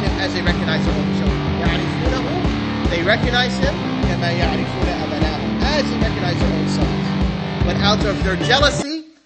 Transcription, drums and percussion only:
0.06 kick, snare, open hi-hat
0.47 kick, snare, open hi-hat
0.87 kick, snare, open hi-hat
1.27 kick, snare
1.47 floor tom
1.65 kick, snare, crash
2.05 kick, snare, open hi-hat
2.44 kick, snare, open hi-hat
2.85 kick, snare, open hi-hat
3.23 kick, snare, open hi-hat
3.63 kick, snare, open hi-hat
4.03 kick, snare, open hi-hat
4.42 kick, snare, open hi-hat
4.82 kick, snare, open hi-hat
5.21 kick, snare, open hi-hat
5.62 kick, snare, open hi-hat
6.01 kick, snare, open hi-hat
6.40 kick, snare, open hi-hat
6.81 kick, snare, open hi-hat
7.21 kick, snare
7.61 kick, mid tom
7.80 floor tom
8.01 kick, snare, crash
8.21 kick
8.40 snare, crash
8.60 kick
8.79 snare, crash

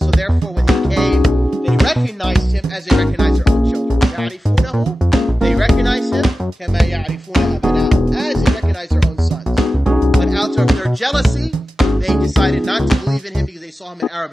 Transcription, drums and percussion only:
0.01 closed hi-hat
0.13 kick, closed hi-hat, muted conga, low conga
0.42 closed hi-hat, low conga
0.57 closed hi-hat
0.68 kick, snare, clap, high conga
0.84 closed hi-hat
0.97 closed hi-hat, high conga
1.13 closed hi-hat
1.24 kick, closed hi-hat, muted conga
1.53 closed hi-hat, muted conga
1.68 closed hi-hat
1.79 kick, snare, clap, high conga
2.08 closed hi-hat
2.23 closed hi-hat
2.35 kick, closed hi-hat, muted conga
2.51 closed hi-hat
2.64 closed hi-hat, low conga
2.79 closed hi-hat
2.90 kick, snare, clap, high conga
3.07 closed hi-hat
3.19 closed hi-hat, high conga
3.35 closed hi-hat
3.47 kick, closed hi-hat, muted conga
3.75 closed hi-hat
3.90 closed hi-hat
4.02 kick, snare, clap, high conga
4.18 closed hi-hat
4.30 closed hi-hat
4.46 closed hi-hat
4.57 kick, closed hi-hat, muted conga, low conga
4.73 closed hi-hat
4.86 closed hi-hat, low conga
5.01 closed hi-hat
5.13 kick, snare, clap, high conga
5.41 open hi-hat, high conga
5.57 closed hi-hat
5.69 kick, closed hi-hat, muted conga
5.85 closed hi-hat
5.97 closed hi-hat
6.13 closed hi-hat
6.24 kick, snare, clap, high conga
6.40 closed hi-hat
6.52 closed hi-hat
6.68 closed hi-hat
6.79 kick, closed hi-hat, muted conga
7.08 closed hi-hat, low conga
7.24 closed hi-hat
7.35 kick, snare, clap, high conga
7.51 closed hi-hat
7.63 closed hi-hat, high conga
7.80 closed hi-hat
7.91 kick, closed hi-hat, muted conga
8.07 closed hi-hat
8.20 closed hi-hat, muted conga
8.35 closed hi-hat
8.46 kick, snare, clap, high conga
8.62 closed hi-hat
8.74 closed hi-hat
8.90 closed hi-hat
9.02 kick, closed hi-hat, muted conga, low conga
9.18 closed hi-hat
9.31 closed hi-hat, low conga
9.46 closed hi-hat
9.58 kick, snare, clap, high conga
9.86 closed hi-hat, high conga
10.02 closed hi-hat
10.14 kick, closed hi-hat, muted conga
10.30 closed hi-hat
10.42 closed hi-hat, muted conga
10.58 closed hi-hat
10.69 kick, snare, clap, high conga
10.85 closed hi-hat
10.97 closed hi-hat
11.13 closed hi-hat
11.25 kick, closed hi-hat, muted conga
11.53 closed hi-hat, low conga
11.68 closed hi-hat
11.80 kick, snare, clap, high conga
12.08 closed hi-hat, high conga
12.24 closed hi-hat
12.36 kick, closed hi-hat, muted conga
12.64 closed hi-hat, muted conga
12.79 closed hi-hat
12.91 kick, snare, clap, high conga
13.07 closed hi-hat
13.19 closed hi-hat
13.35 closed hi-hat

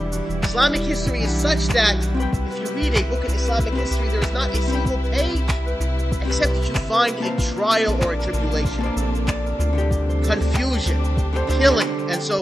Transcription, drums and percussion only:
0.12 shaker
0.30 shaker
0.43 kick, clap, shaker
0.62 shaker
0.76 shaker
0.94 shaker
1.06 kick, shaker
1.24 clap, shaker
1.39 shaker
1.57 shaker
1.69 kick, clap, shaker
1.88 shaker
2.02 shaker
2.20 shaker
2.33 kick, shaker
2.52 shaker
2.66 shaker
2.83 shaker
2.96 kick, clap, shaker
3.15 shaker
3.29 shaker
3.46 shaker
3.59 kick, shaker
3.78 shaker
3.92 shaker
4.10 shaker
4.22 kick, clap, shaker
4.41 shaker
4.55 shaker
4.73 shaker
4.85 kick, shaker
5.04 shaker
5.18 shaker
5.36 shaker
5.49 kick, clap, shaker
5.67 shaker
5.81 shaker
5.99 shaker
6.12 kick, shaker
6.30 clap, shaker
6.44 shaker
6.62 shaker
6.75 kick, clap, shaker
6.94 shaker
7.08 shaker
7.25 shaker
7.38 kick, shaker
7.57 shaker
7.71 shaker
7.89 shaker
8.01 kick, clap, shaker
8.20 shaker
8.34 shaker
8.51 shaker
8.64 kick, shaker
8.83 shaker
8.97 shaker
9.15 shaker
9.28 kick, clap, shaker
9.46 shaker
9.60 shaker
9.78 shaker
9.91 kick, shaker
10.10 shaker
10.24 shaker
10.42 shaker
10.54 kick, clap, shaker
10.73 shaker
10.87 shaker
11.04 shaker
11.17 kick, shaker
11.35 clap, shaker
11.50 shaker
11.67 shaker
11.81 clap, shaker
11.99 shaker
12.13 shaker
12.31 shaker

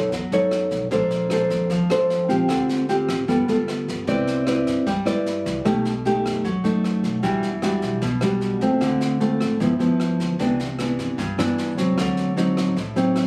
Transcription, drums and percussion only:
0.12 kick, snare
0.32 snare
0.51 cross-stick, snare
0.71 kick, snare
0.91 kick, snare
1.11 snare
1.30 cross-stick, snare
1.50 kick, snare
1.70 kick, snare
1.90 cross-stick, snare
2.10 snare
2.29 kick, snare
2.49 kick, cross-stick, snare
2.69 snare
2.89 snare
3.08 kick, cross-stick, snare
3.28 kick, snare
3.48 snare
3.68 cross-stick, snare
3.88 kick, snare
4.07 kick, snare
4.27 snare
4.47 cross-stick, snare
4.67 kick, snare
4.87 kick, snare
5.06 cross-stick, snare
5.26 snare
5.46 kick, snare
5.66 kick, cross-stick, snare
5.85 snare
6.05 snare
6.25 kick, cross-stick, snare
6.45 kick, snare
6.65 snare
6.84 cross-stick, snare
7.04 kick, snare
7.23 kick, snare
7.43 snare
7.62 cross-stick, snare
7.82 kick, snare
8.02 kick, snare
8.21 cross-stick, snare
8.41 snare
8.61 kick, snare
8.81 kick, cross-stick, snare
9.01 snare
9.21 snare
9.41 kick, cross-stick, snare
9.60 kick, snare
9.80 snare
10.00 cross-stick, snare
10.20 kick, snare
10.39 kick, snare
10.60 snare
10.79 cross-stick, snare
10.99 kick, snare
11.19 kick, snare
11.39 cross-stick, snare
11.58 snare
11.78 kick, snare
11.98 kick, cross-stick, snare
12.17 snare
12.37 snare
12.57 kick, cross-stick, snare
12.77 kick, snare
12.96 snare
13.16 cross-stick, snare

